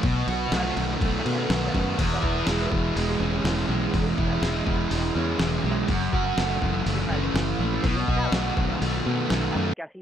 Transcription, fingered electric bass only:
\new Staff \with { instrumentName = "Fingered electric bass" } { \clef bass \time 4/4 \key e \major \tempo 4 = 123 b,,8 b,,8 b,,8 b,,8 b,,8 b,8 b,,8 fis,8 | e,,8 e,,8 e,,8 e,,8 e,,8 e,,8 e,,8 b,,8 | e,,8 e,,8 e,,8 e,,8 e,,8 e,8 e,,8 b,,8 | fis,,8 fis,,8 fis,,8 fis,,8 fis,,8 fis,,8 fis,,8 ais,,8 |
b,,8 b,,8 b,,8 b,,8 b,,8 b,8 b,,8 fis,8 | }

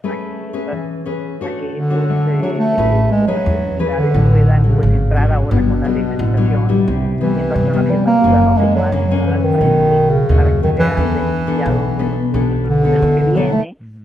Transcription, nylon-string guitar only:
\new Staff \with { instrumentName = "Nylon-string guitar" } { \time 4/4 \key a \major \tempo 4 = 88 << { <cis' gis' b'>8. <cis' gis' b'>8. <cis' gis' b'>8 <d' fis' cis''>8 r16 <d' fis' cis''>8. <d' fis' cis''>8 | <cis' gis' b'>8 r16 <cis' gis' b'>8. <cis' gis' b'>8 <fis cis' d'>8. <fis cis'>8. <fis cis' d'>16 r16 | <fis b d'>16 r16 <fis b d'>8. <fis b d'>8 <g b e'>8. <g b e'>8. <g b e'>8. | <e ais cis'>16 r16 <e ais cis'>16 r16 <e ais cis'>16 <e ais cis'>8. <fis a dis'>8. r16 <fis a dis'>16 r16 <fis a dis'>8 |
<b d' a'>8 r16 <b d' a'>8. <b d' a'>16 r16 <b d' a'>8. <b d' a'>8. <b d' a'>8 | } \\ { a4 e4 a4 a4 | a4 e4 a,4 r4 | g,4 d4 c4 g,4 | fis,4 cis4 b,4 fis,4 |
e4 b,4 e4 b,4 | } >> }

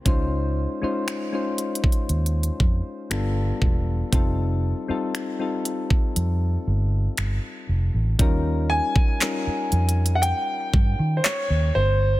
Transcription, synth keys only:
\new Staff \with { instrumentName = "Synth keys" } { \time 4/4 \key ees \mixolydian \tempo 4 = 59 <aes des' ees' f' c''>8 r16 <aes des' ees' f' c''>8 <aes des' ees' f' c''>4. r16 <g b d' f' a'>8. r16 | <g c' ees' f' a'>8 r16 <g c' ees' f' a'>8 <g c' ees' f' a'>4. r4 r16 | <g des' ees' f' bes'>8. r16 <g des' ees' f' bes'>4. r4. | }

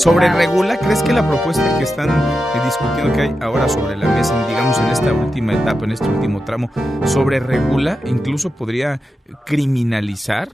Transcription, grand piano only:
\new Staff \with { instrumentName = "Grand piano" } { \clef bass \time 4/4 \key g \minor \tempo 4 = 121 <g,, g, d g bes g'>8 r4 <d, d g bes g'>8 <ees, ees g bes g'>8 r8 <bes,, bes, ees g bes g'>8 r8 | <d, d bes c' f'>8 r4 <d, d bes c' f'>8 <d, d a bes g'>8 r8 <d, d a bes g'>8 r8 | <ees, ees g bes f'>8 r4 <bes,, bes, ees g bes f'>8 <d, d fis a fis'>8 r8 <a,, a, d fis a fis'>8 r8 | <g,, g, d a bes g'>8 r4 <d, d a bes g'>8 <g,, g, d a bes g'>8 r8 <d, d a c' fis'>8 r8 |
<g, bes g' a'>8 r2. r8 | }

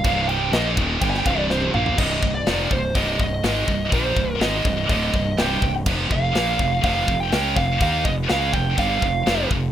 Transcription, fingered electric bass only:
\new Staff \with { instrumentName = "Fingered electric bass" } { \clef bass \time 4/4 \key c \minor \tempo 4 = 124 c,,4 bes,,8 ees,,8 g,,8 c,,4 bes,,8 | c,,8 c,,8 f,,8 c,,8 c,,8 c,,8 aes,,8 c,,8 | bes,,8 c,,8 aes,,8 c,,8 d,,8 c,,8 c,,8 c,,8 | f,,8 f,,8 bes,,8 f,,8 f,,8 f,,8 des,8 f,,8 |
ees,8 f,,8 des,8 f,,8 g,,8 f,,8 f,,8 f,,8 | }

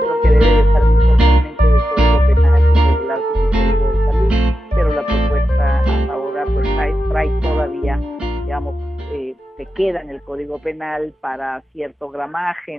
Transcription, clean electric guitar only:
\new Staff \with { instrumentName = "Clean electric guitar" } { \time 4/4 \key bes \major \tempo 4 = 77 r8 <bes d' f' bes'>8 r8 <bes d' f' bes'>8 r8 <bes d' f' bes'>8 r8 <bes d' f' bes'>8 | r8 <a c' f' a'>8 r8 <a c' f' a'>8 r8 <a c' f' a'>8 r8 <a c' f' a'>8 | r8 <bes d' f' bes'>8 r8 <bes d' f' bes'>8 r8 <bes d' f' bes'>8 r8 <bes d' f' bes'>8 | r8 <a c' f' a'>8 r8 <a c' f' a'>8 r8 <a c' f' a'>8 r8 <a c' f' a'>8 | }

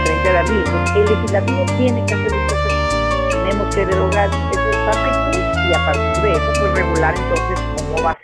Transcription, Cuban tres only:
\new Staff \with { instrumentName = "Cuban tres" } { \time 4/4 \key a \phrygian \tempo 4 = 148 d''8 bes'4 d'8 f'8 d'4 bes'8 | d'4 bes'4 d''8 bes'4 cis''8~ | cis''8 a'4 cis'8 e'8 cis'4 a'8 | cis'4 a'4 cis''8 a'4 d''8~ |
d''8 a'4 d'8 fis'8 d'4 b'8 | }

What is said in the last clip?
30 de abril. Entonces, el legislativo tiene que hacer el proceso tenemos que derogar esos artículos y a partir de eso pues regular entonces cómo va a